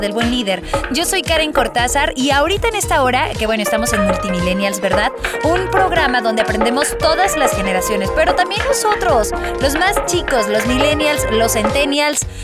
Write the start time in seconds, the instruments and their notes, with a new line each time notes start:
Already playing: acid bass D#1, string machine F#3 C4 D#4 A#4, synth texture D#5
0.21 finger snap
0.31 acid bass A#1, string machine F3, synth arpeggio sound A#4
0.42 synth arpeggio sound G#4
0.52 string machine A#3, synth arpeggio sound F4
0.63 synth arpeggio sound D#4
0.73 synth arpeggio sound D#4, snare
0.84 synth arpeggio sound F4, finger snap
0.94 synth arpeggio sound A#4
1.05 synth arpeggio sound A#4
1.15 synth arpeggio sound D#4
1.26 synth arpeggio sound A#4
1.36 synth arpeggio sound G#4, finger snap
1.47 synth arpeggio sound F4
1.57 synth arpeggio sound D#4, snare
1.68 synth arpeggio sound D#4
1.78 synth arpeggio sound F4
1.89 synth arpeggio sound A#4
1.99 synth arpeggio sound A#4
2.10 synth arpeggio sound D#4
2.20 synth arpeggio sound A#4
2.31 synth arpeggio sound G#4
2.41 synth arpeggio sound F4
2.52 synth arpeggio sound D#4
2.62 synth arpeggio sound D#4
2.73 synth arpeggio sound F4
2.83 synth arpeggio sound A#4
2.94 synth arpeggio sound A#4
3.04 synth arpeggio sound F4
3.15 synth arpeggio sound F4
3.25 synth arpeggio sound G#4
3.36 synth arpeggio sound A#4
3.46 synth arpeggio sound G#4, closed hi-hat
3.57 synth arpeggio sound F4, closed hi-hat
3.59 closed hi-hat
3.62 closed hi-hat
3.64 acid bass D#1, string machine F#3, synth arpeggio sound C4, synth keys D5, kick, closed hi-hat
3.67 synth texture A#4, closed hi-hat
3.70 closed hi-hat
3.72 closed hi-hat
3.75 closed hi-hat
3.78 synth arpeggio sound D#4, closed hi-hat
3.88 synth arpeggio sound A#4
3.93 synth keys D#5, finger snap
3.99 synth arpeggio sound A#4
4.09 synth arpeggio sound C4, snare
4.20 synth arpeggio sound A#4, closed hi-hat
4.28 acid bass G#1, string machine C4, synth arpeggio sound F#4, synth keys C5, kick
4.41 synth arpeggio sound D#4, closed hi-hat
4.51 synth arpeggio sound C4, closed hi-hat
4.62 synth arpeggio sound C4, closed hi-hat
4.72 acid bass F#1, synth arpeggio sound D#4
4.83 synth arpeggio sound A#4, kick
4.88 closed hi-hat
4.93 synth arpeggio sound A#4, snare, closed hi-hat
5.04 synth arpeggio sound C4, closed hi-hat
5.14 synth arpeggio sound A#4
5.18 string machine A#4
5.25 synth arpeggio sound F#4, finger snap, closed hi-hat
5.33 acid bass D#1, synth arpeggio sound D#4, synth keys A#4, kick, closed hi-hat
5.45 synth arpeggio sound C4, closed hi-hat
5.56 synth arpeggio sound C4, finger snap
5.66 synth arpeggio sound D#4, closed hi-hat
5.75 synth keys G#4, synth arpeggio sound A#4, snare, closed hi-hat
5.87 synth arpeggio sound A#4, closed hi-hat
5.96 acid bass G#1, synth arpeggio sound C4, synth keys F#4, kick
6.08 synth arpeggio sound A#4, finger snap, closed hi-hat
6.19 synth arpeggio sound F#4, closed hi-hat
6.29 synth arpeggio sound D#4, closed hi-hat
6.40 acid bass D#2, synth arpeggio sound C4, finger snap
6.50 synth arpeggio sound C4, closed hi-hat
6.61 synth arpeggio sound D#4, snare, closed hi-hat
6.71 synth arpeggio sound A#4, closed hi-hat
6.82 synth arpeggio sound A#4, finger snap
6.92 synth arpeggio sound C4, kick, closed hi-hat
7.01 acid bass A#1, string machine F3, synth arpeggio sound A#4, synth keys D5, kick, closed hi-hat
7.13 synth arpeggio sound G#4, closed hi-hat
7.24 synth arpeggio sound F4, finger snap
7.33 synth arpeggio sound D#4, synth keys D#5
7.42 string machine A#3, synth arpeggio sound D#4, snare, closed hi-hat
7.55 synth arpeggio sound F4, closed hi-hat
7.64 acid bass D#2, synth arpeggio sound A#4, synth keys C5, kick
7.76 synth arpeggio sound A#4, closed hi-hat
7.87 synth arpeggio sound D#4, closed hi-hat
7.97 synth arpeggio sound A#4, closed hi-hat
8.08 acid bass D#2, synth arpeggio sound G#4
8.18 synth arpeggio sound F4, kick, closed hi-hat
8.24 closed hi-hat
8.29 synth arpeggio sound D#4, snare, closed hi-hat
8.34 closed hi-hat
8.39 synth arpeggio sound D#4, closed hi-hat
8.47 synth arpeggio sound F4, string machine G#4
8.60 synth arpeggio sound A#4, finger snap, closed hi-hat
8.69 acid bass A#1, synth keys A#4, synth arpeggio sound A#4, kick, closed hi-hat
8.81 synth arpeggio sound D#4, closed hi-hat
8.85 closed hi-hat
8.88 finger snap, closed hi-hat
8.92 synth arpeggio sound A#4, closed hi-hat
8.95 closed hi-hat
8.99 synth arpeggio sound G#4, closed hi-hat
9.02 closed hi-hat
9.11 synth arpeggio sound F4, synth keys G#4, closed hi-hat
9.23 synth arpeggio sound D#4, closed hi-hat
9.32 acid bass D#2, synth arpeggio sound D#4, synth keys F4, kick
9.44 synth arpeggio sound F4, finger snap, closed hi-hat
9.55 synth arpeggio sound A#4, closed hi-hat
9.65 synth arpeggio sound A#4, closed hi-hat
9.76 acid bass F1, synth arpeggio sound D#4, finger snap
9.86 synth arpeggio sound A#4, closed hi-hat
9.97 synth arpeggio sound G#4, snare, closed hi-hat
10.07 synth arpeggio sound F4, closed hi-hat
10.18 synth arpeggio sound D#4
10.28 synth arpeggio sound D#4, finger snap, kick, closed hi-hat
10.32 closed hi-hat
10.35 acid bass G#1, synth keys C5, synth arpeggio sound D#5, kick, closed hi-hat
10.38 string machine F#3, closed hi-hat
10.42 closed hi-hat
10.46 synth arpeggio sound G#4, closed hi-hat
10.49 closed hi-hat
10.59 synth arpeggio sound G#4, finger snap
10.69 synth arpeggio sound C4, synth keys D#5
10.80 synth arpeggio sound G#4, snare, closed hi-hat
10.85 string machine C4
10.91 synth arpeggio sound F#4, closed hi-hat
11.00 acid bass C2, synth arpeggio sound D#4, synth keys C5, kick
11.12 synth arpeggio sound C4, closed hi-hat
11.22 synth arpeggio sound C4, closed hi-hat
11.33 synth arpeggio sound D#5, closed hi-hat
11.43 acid bass C2, synth arpeggio sound G#4
11.54 synth arpeggio sound G#4, closed hi-hat
11.59 kick
11.64 synth arpeggio sound C4, snare, closed hi-hat
11.75 synth arpeggio sound G#4, closed hi-hat
11.85 synth arpeggio sound F#4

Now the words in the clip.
del buen líder. Yo soy Karen Cortázar y ahorita en esta hora, que bueno, estamos en Multimillennials, ¿verdad? Un programa donde aprendemos todas las generaciones, pero también nosotros, los más chicos, los millennials, los centennials,